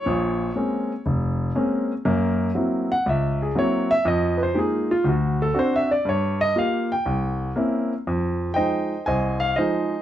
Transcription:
grand piano
Already playing: C#5
0.06 A#1 A#2
0.56 G#3 A#3 C4 C#4
1.06 F1
1.55 G#3 A#3 C4 C#4
2.05 F#2 A#3
2.55 F#3 A#3 C4 E4
2.92 F#5
3.06 C#2 E5
3.42 G#4
3.55 F#3 A#3 C4 E4 C#5
3.91 E5
4.05 F2 D#5
4.38 B4
4.43 C5
4.54 G#3 A#3 D#4 F4 G4
4.59 G#4
4.91 F4
5.04 D2
5.09 F#4
5.42 A4
5.54 C4 D4 F#4
5.59 C5
5.76 E5
5.91 D5
6.05 G2 C#5
6.41 D#5
6.56 A#3 F4 G4 F5
6.92 G5
7.06 C2
7.56 A#3 C4 C#4 E4
8.07 F2
8.54 F3 G#3 D#4 C5 D#5 G5
9.06 C2 C5 D#5 G#5
9.40 F5
9.56 F3 G#3 D#4 G#4 C5 D#5

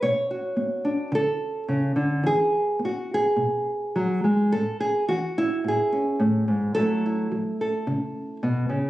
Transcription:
nylon-string guitar
0.02 B2 C#5
0.31 F#4
0.57 B3
0.85 D4
1.12 D3 A4
1.68 C#3
1.96 D3
2.23 E3 G#4
2.79 B3
2.85 F#4
3.14 G#4
3.36 B2
3.96 F#3
4.24 G#3
4.52 A2 A4
4.80 G#4
5.08 E3 F#4
5.38 E4
5.64 A2
5.68 G#4
5.92 C#4
6.20 A2
6.48 G#2
6.75 F#2 F#3 A3 E4 A4
7.06 E4
7.32 F#3
7.61 A4
7.87 C#3
8.43 B2
8.69 C#3

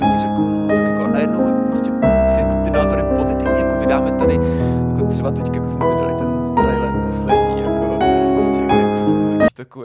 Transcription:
grand piano
0.02 G#2 G#5
0.38 D#3
0.69 G#3 D#5
1.05 A#3
1.38 C4
1.72 A#3
2.02 C2 E5
2.40 G2
2.74 G3 D5
3.10 C4
3.46 E4 C5
3.85 C4
4.21 E2 B4
4.60 B2
5.00 G#3
5.40 B3
5.81 E4 B4 B5
6.20 B3
6.57 C#2 A#4 A#5
6.94 G#2
7.29 G#3 G#4 G#5
7.66 E4
8.01 C#4 F#4 F#5
8.37 G#3
8.69 G#2 G#4 G#5
9.07 D#3
9.40 A#3 D#4 D#5

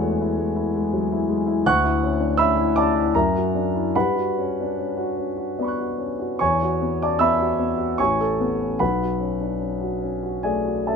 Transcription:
grand piano
Already playing: E2 G#3 E4 F#4 C#5 F#5
0.01 A3
0.21 E4
0.38 G#3
0.56 E4
0.75 G#3
0.93 F#3
1.12 E4
1.29 G#3
1.47 E4
1.66 D2 F#5 C#6 F#6
1.84 E4
2.03 C#4
2.20 D4
2.37 C#4 E5 B5 E6
2.57 E4
2.76 C#4 D5 A5 D6
2.95 E4
3.15 F#2 A#4 E5 A#5
3.35 F#4
3.54 D4
3.75 E4
3.95 G2 B4 F#5 B5
4.16 F#4
4.38 C#4
4.60 D4
4.79 C#4
4.97 F#4
5.17 C#4
5.37 F#4
5.59 B3 D5 B5
5.64 C#6 F#6
5.79 F#4
5.98 C#4
6.19 F#4
6.39 E2 C#5 G#5 C#6
6.63 F#4
6.82 B3
7.02 C#4 D5 A5 D6
7.19 B3 E5 B5 E6
7.39 F#4
7.59 B3
7.77 F#4
7.98 A1 C#5 G#5 C#6
8.20 A4
8.40 B3
8.60 C#4
8.79 B1 B4 F#5 B5
9.02 F#4
9.20 C#4
9.41 D4
9.60 C#4
9.81 F#4
10.01 C#4
10.23 F#4
10.43 A3 G#4 D5 G#5
10.65 F#4
10.87 C#4 A4 E5 A5

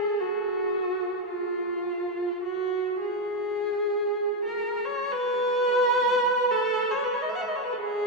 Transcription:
viola
Already playing: G#4
0.20 F#4
1.28 F4
2.44 F#4
3.01 G#4
4.45 A#4
4.85 C#5
5.12 B4
6.51 A4
6.91 C#5
7.04 B4
7.13 C#5
7.22 D#5
7.29 E5
7.35 F#5
7.41 E5
7.48 D#5
7.55 C#5
7.64 B4
7.73 A4
7.80 G#4

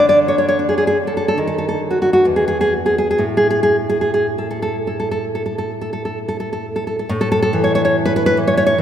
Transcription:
nylon-string guitar
Already playing: D3
0.09 D5
0.28 C#5
0.38 C#5
0.48 C#5
0.59 D4
0.69 G#4
0.78 G#4
0.87 G#4
1.07 A4
1.17 A4
1.28 A4
1.38 D#3
1.47 A4
1.58 A4
1.69 A4
1.91 F#4
2.02 F#4
2.13 F#4
2.25 E2
2.36 G#4
2.48 G#4
2.61 G#4
2.86 G#4
2.98 G#4
3.11 G#4
3.18 A2
3.37 G#4
3.50 G#4
3.63 G#4
3.89 G#4
4.01 G#4
4.14 G#4
4.38 A4
4.51 A4
4.62 A4
4.87 A4
5.00 A4
5.11 A4
5.35 A4
5.46 A4
5.58 A4
5.81 A4
5.93 A4
6.05 A4
6.28 A4
6.40 A4
6.53 A4
6.76 A4
6.87 A4
6.99 A4
7.09 A2
7.21 A4
7.32 A4
7.43 A4
7.53 E3
7.64 C#5
7.75 C#5
7.85 C#5
8.06 B4
8.16 B4
8.26 B4
8.37 E3
8.47 C#5
8.57 C#5
8.66 C#5
8.78 E3

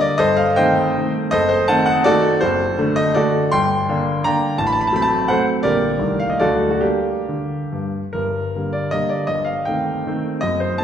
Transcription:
grand piano
Already playing: D3 G3 A#3
0.01 D5
0.18 G1 A4 C5 D#5
0.37 F5
0.56 D#3 A3 C4 C5 D#5 G5
0.98 D#3 A3 C4
1.31 F#1 A4 C5 D#5
1.49 C5
1.68 D#3 A3 C4 D#5 F#5 A5
1.86 F#5
2.04 D#3 A3 C4 F#4 A4 D5
2.41 F#1 F#4 A4 C5
2.79 D3 A3 D4
2.96 D#5
3.14 D3 A3 D4 F#4 A4 D5
3.52 G1 G5 C6
3.89 D3 A#3 D4
4.24 D3 A#3 D4 D5 G5 A#5
4.58 A1 A5
4.67 B5
4.72 A5
4.81 B5
4.87 A5
4.92 F#3 A3 C4 B5
5.02 A5
5.28 F#3 A3 C4 A4 C5 F#5
5.63 A#1 D3 G3 A#3 G4 A#4 D5
5.99 C2 D#3 A3
6.20 F5
6.30 D#5
6.39 D2 D3 F#3 A3 F#4 A4 D5
6.71 F#4
6.81 G3 A#3 D4 G4
7.28 D3
7.72 G2
8.13 G1 G2 A#4
8.56 D3 G3 A#3
8.73 D5
8.91 D3 G3 A#3 D#5
9.09 D5
9.27 G1 G2 D#5
9.45 F5
9.65 D#3 A3 C4 G5
10.07 D#3 A3 C4
10.41 F#1 F#2 D#5
10.60 C5
10.78 D#3 A5

